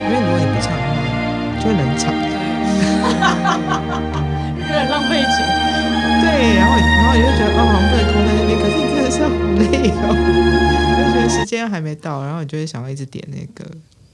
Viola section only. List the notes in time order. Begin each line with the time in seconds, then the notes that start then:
Already playing: D#4
0.04 C4
0.54 A#3 D4
1.03 D4
1.56 A#3 D#4
4.60 A#3 D#4
7.29 G#3 F4
9.97 A#3